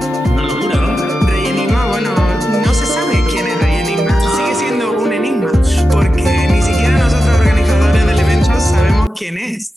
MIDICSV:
0, 0, Header, 1, 7, 480
1, 0, Start_track
1, 0, Key_signature, -1, "minor"
1, 0, Tempo, 480000
1, 1695, Time_signature, 4, 2, 24, 8
1, 9068, End_track
2, 0, Start_track
2, 0, Title_t, "Violin"
2, 0, Program_c, 0, 40
2, 0, Note_on_c, 0, 81, 92
2, 246, Note_on_c, 0, 84, 105
2, 262, Note_off_c, 0, 81, 0
2, 727, Note_on_c, 0, 86, 103
2, 742, Note_off_c, 0, 84, 0
2, 1447, Note_on_c, 0, 84, 94
2, 1462, Note_off_c, 0, 86, 0
2, 1673, Note_off_c, 0, 84, 0
2, 1679, Note_on_c, 0, 77, 99
2, 2133, Note_off_c, 0, 77, 0
2, 2160, Note_on_c, 0, 81, 102
2, 2641, Note_on_c, 0, 84, 106
2, 2656, Note_off_c, 0, 81, 0
2, 3365, Note_on_c, 0, 82, 90
2, 3380, Note_off_c, 0, 84, 0
2, 3614, Note_on_c, 0, 79, 97
2, 3629, Note_off_c, 0, 82, 0
2, 4093, Note_on_c, 0, 82, 97
2, 4108, Note_off_c, 0, 79, 0
2, 4574, Note_off_c, 0, 82, 0
2, 6255, Note_on_c, 0, 81, 106
2, 6496, Note_on_c, 0, 77, 109
2, 6512, Note_off_c, 0, 81, 0
2, 6978, Note_on_c, 0, 76, 95
2, 6993, Note_off_c, 0, 77, 0
2, 7464, Note_on_c, 0, 74, 90
2, 7479, Note_off_c, 0, 76, 0
2, 7939, Note_on_c, 0, 77, 94
2, 7954, Note_off_c, 0, 74, 0
2, 8178, Note_on_c, 0, 79, 91
2, 8193, Note_off_c, 0, 77, 0
2, 8430, Note_on_c, 0, 81, 92
2, 8445, Note_off_c, 0, 79, 0
2, 8902, Note_off_c, 0, 81, 0
2, 9068, End_track
3, 0, Start_track
3, 0, Title_t, "Synth arpeggio sound"
3, 0, Program_c, 1, 84
3, 16, Note_on_c, 1, 72, 70
3, 59, Note_off_c, 1, 72, 0
3, 139, Note_on_c, 1, 84, 73
3, 180, Note_off_c, 1, 84, 0
3, 259, Note_on_c, 1, 72, 89
3, 300, Note_off_c, 1, 72, 0
3, 372, Note_on_c, 1, 86, 64
3, 438, Note_off_c, 1, 86, 0
3, 496, Note_on_c, 1, 72, 81
3, 521, Note_off_c, 1, 72, 0
3, 614, Note_on_c, 1, 77, 75
3, 658, Note_off_c, 1, 77, 0
3, 737, Note_on_c, 1, 72, 73
3, 762, Note_off_c, 1, 72, 0
3, 975, Note_on_c, 1, 77, 73
3, 1001, Note_off_c, 1, 77, 0
3, 1095, Note_on_c, 1, 72, 107
3, 1121, Note_off_c, 1, 72, 0
3, 1213, Note_on_c, 1, 81, 98
3, 1240, Note_off_c, 1, 81, 0
3, 1458, Note_on_c, 1, 72, 75
3, 1500, Note_off_c, 1, 72, 0
3, 1574, Note_on_c, 1, 84, 71
3, 1617, Note_off_c, 1, 84, 0
3, 1696, Note_on_c, 1, 74, 78
3, 1738, Note_off_c, 1, 74, 0
3, 1814, Note_on_c, 1, 89, 70
3, 1879, Note_off_c, 1, 89, 0
3, 1933, Note_on_c, 1, 74, 69
3, 1960, Note_off_c, 1, 74, 0
3, 2051, Note_on_c, 1, 81, 74
3, 2096, Note_off_c, 1, 81, 0
3, 2173, Note_on_c, 1, 74, 89
3, 2200, Note_off_c, 1, 74, 0
3, 2412, Note_on_c, 1, 81, 84
3, 2440, Note_off_c, 1, 81, 0
3, 2532, Note_on_c, 1, 74, 102
3, 2559, Note_off_c, 1, 74, 0
3, 2655, Note_on_c, 1, 82, 96
3, 2681, Note_off_c, 1, 82, 0
3, 2895, Note_on_c, 1, 74, 79
3, 2938, Note_off_c, 1, 74, 0
3, 3018, Note_on_c, 1, 86, 75
3, 3059, Note_off_c, 1, 86, 0
3, 3141, Note_on_c, 1, 74, 78
3, 3181, Note_off_c, 1, 74, 0
3, 3261, Note_on_c, 1, 89, 73
3, 3322, Note_off_c, 1, 89, 0
3, 3380, Note_on_c, 1, 74, 76
3, 3403, Note_off_c, 1, 74, 0
3, 3503, Note_on_c, 1, 81, 71
3, 3542, Note_off_c, 1, 81, 0
3, 3623, Note_on_c, 1, 74, 81
3, 3645, Note_off_c, 1, 74, 0
3, 3861, Note_on_c, 1, 79, 70
3, 3884, Note_off_c, 1, 79, 0
3, 3984, Note_on_c, 1, 74, 98
3, 4005, Note_off_c, 1, 74, 0
3, 4103, Note_on_c, 1, 82, 110
3, 4125, Note_off_c, 1, 82, 0
3, 4340, Note_on_c, 1, 74, 81
3, 4381, Note_off_c, 1, 74, 0
3, 4460, Note_on_c, 1, 86, 75
3, 4500, Note_off_c, 1, 86, 0
3, 5539, Note_on_c, 1, 72, 78
3, 5563, Note_off_c, 1, 72, 0
3, 5778, Note_on_c, 1, 77, 73
3, 5802, Note_off_c, 1, 77, 0
3, 5898, Note_on_c, 1, 72, 96
3, 5922, Note_off_c, 1, 72, 0
3, 6017, Note_on_c, 1, 81, 113
3, 6042, Note_off_c, 1, 81, 0
3, 6259, Note_on_c, 1, 72, 80
3, 6300, Note_off_c, 1, 72, 0
3, 6378, Note_on_c, 1, 84, 72
3, 6419, Note_off_c, 1, 84, 0
3, 6496, Note_on_c, 1, 72, 81
3, 6538, Note_off_c, 1, 72, 0
3, 6618, Note_on_c, 1, 86, 76
3, 6681, Note_off_c, 1, 86, 0
3, 6735, Note_on_c, 1, 72, 77
3, 6761, Note_off_c, 1, 72, 0
3, 6854, Note_on_c, 1, 77, 84
3, 6898, Note_off_c, 1, 77, 0
3, 6972, Note_on_c, 1, 72, 79
3, 7000, Note_off_c, 1, 72, 0
3, 7217, Note_on_c, 1, 77, 80
3, 7242, Note_off_c, 1, 77, 0
3, 7333, Note_on_c, 1, 72, 97
3, 7360, Note_off_c, 1, 72, 0
3, 7457, Note_on_c, 1, 81, 94
3, 7482, Note_off_c, 1, 81, 0
3, 7695, Note_on_c, 1, 72, 78
3, 7738, Note_off_c, 1, 72, 0
3, 7814, Note_on_c, 1, 84, 78
3, 7857, Note_off_c, 1, 84, 0
3, 7933, Note_on_c, 1, 72, 92
3, 7977, Note_off_c, 1, 72, 0
3, 8057, Note_on_c, 1, 86, 72
3, 8120, Note_off_c, 1, 86, 0
3, 8178, Note_on_c, 1, 72, 77
3, 8202, Note_off_c, 1, 72, 0
3, 8298, Note_on_c, 1, 77, 77
3, 8339, Note_off_c, 1, 77, 0
3, 8420, Note_on_c, 1, 72, 80
3, 8443, Note_off_c, 1, 72, 0
3, 8662, Note_on_c, 1, 77, 80
3, 8684, Note_off_c, 1, 77, 0
3, 8777, Note_on_c, 1, 72, 102
3, 8802, Note_off_c, 1, 72, 0
3, 8898, Note_on_c, 1, 81, 101
3, 8922, Note_off_c, 1, 81, 0
3, 9068, End_track
4, 0, Start_track
4, 0, Title_t, "Felt piano"
4, 0, Program_c, 2, 0
4, 0, Control_c, 2, 64, 127
4, 0, Note_on_c, 2, 60, 84
4, 0, Note_on_c, 2, 62, 68
4, 0, Note_on_c, 2, 65, 68
4, 0, Note_on_c, 2, 69, 69
4, 12, Note_off_c, 2, 60, 0
4, 12, Note_on_c, 2, 60, 98
4, 127, Note_off_c, 2, 60, 0
4, 127, Note_off_c, 2, 62, 0
4, 127, Note_on_c, 2, 62, 62
4, 199, Note_off_c, 2, 62, 0
4, 251, Note_off_c, 2, 65, 0
4, 251, Note_on_c, 2, 65, 71
4, 367, Note_off_c, 2, 65, 0
4, 372, Note_off_c, 2, 69, 0
4, 372, Note_on_c, 2, 69, 71
4, 488, Note_off_c, 2, 69, 0
4, 609, Note_on_c, 2, 65, 66
4, 726, Note_off_c, 2, 65, 0
4, 727, Note_on_c, 2, 60, 91
4, 845, Note_off_c, 2, 60, 0
4, 852, Note_on_c, 2, 62, 69
4, 922, Note_off_c, 2, 62, 0
4, 971, Note_on_c, 2, 65, 68
4, 1087, Note_off_c, 2, 65, 0
4, 1097, Note_on_c, 2, 69, 71
4, 1210, Note_off_c, 2, 69, 0
4, 1331, Note_on_c, 2, 65, 70
4, 1447, Note_off_c, 2, 65, 0
4, 1452, Note_on_c, 2, 60, 95
4, 1567, Note_off_c, 2, 60, 0
4, 1574, Note_on_c, 2, 62, 73
4, 1643, Note_off_c, 2, 62, 0
4, 1690, Note_on_c, 2, 69, 76
4, 1709, Control_c, 2, 64, 0
4, 1807, Note_off_c, 2, 69, 0
4, 1808, Note_on_c, 2, 70, 69
4, 1862, Control_c, 2, 64, 127
4, 1926, Note_off_c, 2, 70, 0
4, 2052, Note_on_c, 2, 69, 69
4, 2168, Note_off_c, 2, 69, 0
4, 2173, Note_on_c, 2, 62, 100
4, 2288, Note_off_c, 2, 62, 0
4, 2297, Note_on_c, 2, 65, 71
4, 2364, Note_off_c, 2, 65, 0
4, 2414, Note_on_c, 2, 69, 80
4, 2528, Note_off_c, 2, 69, 0
4, 2539, Note_on_c, 2, 70, 72
4, 2651, Note_off_c, 2, 70, 0
4, 2775, Note_on_c, 2, 69, 72
4, 2889, Note_off_c, 2, 69, 0
4, 2890, Note_on_c, 2, 62, 97
4, 3007, Note_off_c, 2, 62, 0
4, 3010, Note_on_c, 2, 65, 75
4, 3081, Note_off_c, 2, 65, 0
4, 3129, Note_on_c, 2, 69, 81
4, 3246, Note_off_c, 2, 69, 0
4, 3252, Note_on_c, 2, 70, 73
4, 3368, Note_off_c, 2, 70, 0
4, 3490, Note_on_c, 2, 69, 77
4, 3606, Note_off_c, 2, 69, 0
4, 3611, Note_on_c, 2, 62, 100
4, 3628, Control_c, 2, 64, 0
4, 3727, Note_off_c, 2, 62, 0
4, 3730, Note_on_c, 2, 65, 70
4, 3801, Note_off_c, 2, 65, 0
4, 3817, Control_c, 2, 64, 127
4, 3855, Note_on_c, 2, 67, 76
4, 3969, Note_off_c, 2, 67, 0
4, 3974, Note_on_c, 2, 70, 70
4, 4089, Note_off_c, 2, 70, 0
4, 4218, Note_on_c, 2, 67, 76
4, 4330, Note_off_c, 2, 67, 0
4, 4336, Note_on_c, 2, 62, 101
4, 4449, Note_off_c, 2, 62, 0
4, 4452, Note_on_c, 2, 65, 73
4, 4522, Note_off_c, 2, 65, 0
4, 4571, Note_on_c, 2, 67, 82
4, 4687, Note_off_c, 2, 67, 0
4, 4694, Note_on_c, 2, 70, 78
4, 4809, Note_off_c, 2, 70, 0
4, 4935, Note_on_c, 2, 67, 81
4, 5049, Note_off_c, 2, 67, 0
4, 5050, Note_on_c, 2, 62, 102
4, 5166, Note_off_c, 2, 62, 0
4, 5173, Note_on_c, 2, 65, 78
4, 5242, Note_off_c, 2, 65, 0
4, 5298, Note_on_c, 2, 67, 74
4, 5410, Note_off_c, 2, 67, 0
4, 5418, Note_on_c, 2, 70, 77
4, 5531, Note_off_c, 2, 70, 0
4, 5538, Note_on_c, 2, 60, 102
4, 5548, Control_c, 2, 64, 0
4, 5650, Note_off_c, 2, 60, 0
4, 5657, Note_on_c, 2, 62, 76
4, 5718, Control_c, 2, 64, 127
4, 5725, Note_off_c, 2, 62, 0
4, 5774, Note_on_c, 2, 65, 82
4, 5889, Note_off_c, 2, 65, 0
4, 5894, Note_on_c, 2, 69, 71
4, 6009, Note_off_c, 2, 69, 0
4, 6133, Note_on_c, 2, 65, 74
4, 6248, Note_off_c, 2, 65, 0
4, 6250, Note_on_c, 2, 60, 101
4, 6366, Note_off_c, 2, 60, 0
4, 6371, Note_on_c, 2, 62, 75
4, 6441, Note_off_c, 2, 62, 0
4, 6494, Note_on_c, 2, 65, 74
4, 6609, Note_off_c, 2, 65, 0
4, 6618, Note_on_c, 2, 69, 72
4, 6730, Note_off_c, 2, 69, 0
4, 6852, Note_on_c, 2, 65, 78
4, 6968, Note_off_c, 2, 65, 0
4, 6978, Note_on_c, 2, 60, 107
4, 7091, Note_off_c, 2, 60, 0
4, 7102, Note_on_c, 2, 62, 73
4, 7167, Note_off_c, 2, 62, 0
4, 7221, Note_on_c, 2, 65, 81
4, 7332, Note_off_c, 2, 65, 0
4, 7340, Note_on_c, 2, 69, 81
4, 7451, Note_off_c, 2, 69, 0
4, 7578, Note_on_c, 2, 65, 74
4, 7691, Note_off_c, 2, 65, 0
4, 7694, Note_on_c, 2, 60, 109
4, 7809, Note_off_c, 2, 60, 0
4, 7816, Note_on_c, 2, 62, 71
4, 7884, Note_off_c, 2, 62, 0
4, 7937, Note_on_c, 2, 65, 82
4, 8050, Note_off_c, 2, 65, 0
4, 8058, Note_on_c, 2, 69, 79
4, 8171, Note_off_c, 2, 69, 0
4, 8302, Note_on_c, 2, 65, 75
4, 8412, Note_off_c, 2, 65, 0
4, 8421, Note_on_c, 2, 60, 95
4, 8532, Note_off_c, 2, 60, 0
4, 8542, Note_on_c, 2, 62, 79
4, 8607, Note_off_c, 2, 62, 0
4, 8660, Note_on_c, 2, 65, 78
4, 8772, Note_off_c, 2, 65, 0
4, 8785, Note_on_c, 2, 69, 80
4, 8894, Note_off_c, 2, 69, 0
4, 9024, Note_on_c, 2, 65, 75
4, 9068, Note_off_c, 2, 65, 0
4, 9068, End_track
5, 0, Start_track
5, 0, Title_t, "String section"
5, 0, Program_c, 3, 48
5, 0, Note_on_c, 3, 50, 67
5, 0, Note_on_c, 3, 62, 64
5, 0, Note_on_c, 3, 65, 75
5, 1674, Note_off_c, 3, 62, 0
5, 1693, Note_on_c, 3, 58, 70
5, 3600, Note_on_c, 3, 55, 72
5, 4533, Note_off_c, 3, 50, 0
5, 4533, Note_off_c, 3, 65, 0
5, 4545, Note_off_c, 3, 58, 0
5, 4558, Note_off_c, 3, 55, 0
5, 5530, Note_on_c, 3, 65, 90
5, 5535, Note_on_c, 3, 60, 71
5, 5537, Note_on_c, 3, 50, 77
5, 9068, Note_off_c, 3, 50, 0
5, 9068, Note_off_c, 3, 60, 0
5, 9068, Note_off_c, 3, 65, 0
5, 9068, End_track
6, 0, Start_track
6, 0, Title_t, "Detuned saw bass"
6, 0, Program_c, 4, 39
6, 0, Note_on_c, 4, 38, 84
6, 1669, Note_off_c, 4, 38, 0
6, 1692, Note_on_c, 4, 34, 85
6, 3590, Note_off_c, 4, 34, 0
6, 3612, Note_on_c, 4, 34, 86
6, 4574, Note_off_c, 4, 34, 0
6, 5537, Note_on_c, 4, 38, 92
6, 9068, Note_off_c, 4, 38, 0
6, 9068, End_track
7, 0, Start_track
7, 0, Title_t, "Drums"
7, 15, Note_on_c, 9, 82, 74
7, 115, Note_off_c, 9, 82, 0
7, 138, Note_on_c, 9, 82, 30
7, 238, Note_off_c, 9, 82, 0
7, 254, Note_on_c, 9, 82, 41
7, 255, Note_on_c, 9, 36, 91
7, 354, Note_off_c, 9, 82, 0
7, 355, Note_off_c, 9, 36, 0
7, 371, Note_on_c, 9, 82, 19
7, 471, Note_off_c, 9, 82, 0
7, 491, Note_on_c, 9, 82, 71
7, 590, Note_off_c, 9, 82, 0
7, 612, Note_on_c, 9, 82, 30
7, 712, Note_off_c, 9, 82, 0
7, 734, Note_on_c, 9, 82, 42
7, 735, Note_on_c, 9, 36, 93
7, 834, Note_off_c, 9, 82, 0
7, 835, Note_off_c, 9, 36, 0
7, 854, Note_on_c, 9, 82, 20
7, 954, Note_off_c, 9, 82, 0
7, 974, Note_on_c, 9, 82, 69
7, 1074, Note_off_c, 9, 82, 0
7, 1094, Note_on_c, 9, 82, 32
7, 1194, Note_off_c, 9, 82, 0
7, 1214, Note_on_c, 9, 82, 42
7, 1215, Note_on_c, 9, 36, 102
7, 1314, Note_off_c, 9, 82, 0
7, 1315, Note_off_c, 9, 36, 0
7, 1332, Note_on_c, 9, 82, 21
7, 1432, Note_off_c, 9, 82, 0
7, 1451, Note_on_c, 9, 82, 67
7, 1551, Note_off_c, 9, 82, 0
7, 1571, Note_on_c, 9, 82, 33
7, 1671, Note_off_c, 9, 82, 0
7, 1688, Note_on_c, 9, 82, 38
7, 1694, Note_on_c, 9, 36, 103
7, 1788, Note_off_c, 9, 82, 0
7, 1794, Note_off_c, 9, 36, 0
7, 1804, Note_on_c, 9, 82, 20
7, 1904, Note_off_c, 9, 82, 0
7, 1929, Note_on_c, 9, 82, 69
7, 2029, Note_off_c, 9, 82, 0
7, 2048, Note_on_c, 9, 82, 33
7, 2148, Note_off_c, 9, 82, 0
7, 2165, Note_on_c, 9, 82, 39
7, 2174, Note_on_c, 9, 36, 101
7, 2265, Note_off_c, 9, 82, 0
7, 2274, Note_off_c, 9, 36, 0
7, 2288, Note_on_c, 9, 82, 22
7, 2388, Note_off_c, 9, 82, 0
7, 2410, Note_on_c, 9, 82, 77
7, 2510, Note_off_c, 9, 82, 0
7, 2533, Note_on_c, 9, 82, 31
7, 2633, Note_off_c, 9, 82, 0
7, 2652, Note_on_c, 9, 82, 42
7, 2654, Note_on_c, 9, 36, 110
7, 2752, Note_off_c, 9, 82, 0
7, 2754, Note_off_c, 9, 36, 0
7, 2774, Note_on_c, 9, 82, 20
7, 2874, Note_off_c, 9, 82, 0
7, 2893, Note_on_c, 9, 82, 68
7, 2993, Note_off_c, 9, 82, 0
7, 3013, Note_on_c, 9, 82, 31
7, 3113, Note_off_c, 9, 82, 0
7, 3133, Note_on_c, 9, 36, 113
7, 3133, Note_on_c, 9, 82, 40
7, 3233, Note_off_c, 9, 36, 0
7, 3233, Note_off_c, 9, 82, 0
7, 3255, Note_on_c, 9, 82, 19
7, 3355, Note_off_c, 9, 82, 0
7, 3374, Note_on_c, 9, 82, 72
7, 3474, Note_off_c, 9, 82, 0
7, 3496, Note_on_c, 9, 82, 31
7, 3596, Note_off_c, 9, 82, 0
7, 3613, Note_on_c, 9, 36, 104
7, 3614, Note_on_c, 9, 82, 41
7, 3713, Note_off_c, 9, 36, 0
7, 3714, Note_off_c, 9, 82, 0
7, 3732, Note_on_c, 9, 82, 19
7, 3832, Note_off_c, 9, 82, 0
7, 3850, Note_on_c, 9, 82, 81
7, 3950, Note_off_c, 9, 82, 0
7, 3972, Note_on_c, 9, 82, 34
7, 4072, Note_off_c, 9, 82, 0
7, 4092, Note_on_c, 9, 82, 44
7, 4093, Note_on_c, 9, 36, 113
7, 4192, Note_off_c, 9, 82, 0
7, 4193, Note_off_c, 9, 36, 0
7, 4216, Note_on_c, 9, 82, 20
7, 4315, Note_off_c, 9, 82, 0
7, 4334, Note_on_c, 9, 82, 75
7, 4434, Note_off_c, 9, 82, 0
7, 4455, Note_on_c, 9, 82, 36
7, 4555, Note_off_c, 9, 82, 0
7, 5537, Note_on_c, 9, 36, 107
7, 5537, Note_on_c, 9, 82, 40
7, 5637, Note_off_c, 9, 36, 0
7, 5637, Note_off_c, 9, 82, 0
7, 5660, Note_on_c, 9, 82, 21
7, 5760, Note_off_c, 9, 82, 0
7, 5774, Note_on_c, 9, 82, 73
7, 5874, Note_off_c, 9, 82, 0
7, 5899, Note_on_c, 9, 82, 32
7, 5999, Note_off_c, 9, 82, 0
7, 6016, Note_on_c, 9, 82, 45
7, 6017, Note_on_c, 9, 36, 102
7, 6116, Note_off_c, 9, 82, 0
7, 6117, Note_off_c, 9, 36, 0
7, 6135, Note_on_c, 9, 82, 22
7, 6235, Note_off_c, 9, 82, 0
7, 6255, Note_on_c, 9, 45, 72
7, 6255, Note_on_c, 9, 82, 75
7, 6355, Note_off_c, 9, 45, 0
7, 6355, Note_off_c, 9, 82, 0
7, 6375, Note_on_c, 9, 82, 33
7, 6475, Note_off_c, 9, 82, 0
7, 6494, Note_on_c, 9, 82, 42
7, 6496, Note_on_c, 9, 36, 103
7, 6594, Note_off_c, 9, 82, 0
7, 6596, Note_off_c, 9, 36, 0
7, 6614, Note_on_c, 9, 45, 66
7, 6614, Note_on_c, 9, 82, 20
7, 6714, Note_off_c, 9, 45, 0
7, 6714, Note_off_c, 9, 82, 0
7, 6730, Note_on_c, 9, 82, 76
7, 6830, Note_off_c, 9, 82, 0
7, 6855, Note_on_c, 9, 82, 32
7, 6955, Note_off_c, 9, 82, 0
7, 6975, Note_on_c, 9, 36, 104
7, 6975, Note_on_c, 9, 82, 41
7, 7075, Note_off_c, 9, 36, 0
7, 7075, Note_off_c, 9, 82, 0
7, 7092, Note_on_c, 9, 82, 20
7, 7192, Note_off_c, 9, 82, 0
7, 7211, Note_on_c, 9, 82, 73
7, 7311, Note_off_c, 9, 82, 0
7, 7331, Note_on_c, 9, 45, 72
7, 7331, Note_on_c, 9, 82, 33
7, 7431, Note_off_c, 9, 45, 0
7, 7431, Note_off_c, 9, 82, 0
7, 7452, Note_on_c, 9, 82, 45
7, 7456, Note_on_c, 9, 36, 112
7, 7552, Note_off_c, 9, 82, 0
7, 7556, Note_off_c, 9, 36, 0
7, 7572, Note_on_c, 9, 82, 19
7, 7672, Note_off_c, 9, 82, 0
7, 7690, Note_on_c, 9, 82, 75
7, 7790, Note_off_c, 9, 82, 0
7, 7812, Note_on_c, 9, 82, 34
7, 7912, Note_off_c, 9, 82, 0
7, 7931, Note_on_c, 9, 82, 44
7, 7935, Note_on_c, 9, 36, 107
7, 8031, Note_off_c, 9, 82, 0
7, 8035, Note_off_c, 9, 36, 0
7, 8054, Note_on_c, 9, 82, 20
7, 8153, Note_off_c, 9, 82, 0
7, 8168, Note_on_c, 9, 45, 70
7, 8168, Note_on_c, 9, 82, 72
7, 8268, Note_off_c, 9, 45, 0
7, 8268, Note_off_c, 9, 82, 0
7, 8292, Note_on_c, 9, 82, 34
7, 8392, Note_off_c, 9, 82, 0
7, 8412, Note_on_c, 9, 82, 42
7, 8416, Note_on_c, 9, 36, 100
7, 8512, Note_off_c, 9, 82, 0
7, 8516, Note_off_c, 9, 36, 0
7, 8533, Note_on_c, 9, 82, 22
7, 8633, Note_off_c, 9, 82, 0
7, 8651, Note_on_c, 9, 45, 69
7, 8651, Note_on_c, 9, 82, 76
7, 8751, Note_off_c, 9, 45, 0
7, 8751, Note_off_c, 9, 82, 0
7, 8774, Note_on_c, 9, 45, 65
7, 8774, Note_on_c, 9, 82, 32
7, 8874, Note_off_c, 9, 45, 0
7, 8874, Note_off_c, 9, 82, 0
7, 8896, Note_on_c, 9, 36, 116
7, 8896, Note_on_c, 9, 82, 44
7, 8996, Note_off_c, 9, 36, 0
7, 8996, Note_off_c, 9, 82, 0
7, 9014, Note_on_c, 9, 82, 21
7, 9068, Note_off_c, 9, 82, 0
7, 9068, End_track
0, 0, End_of_file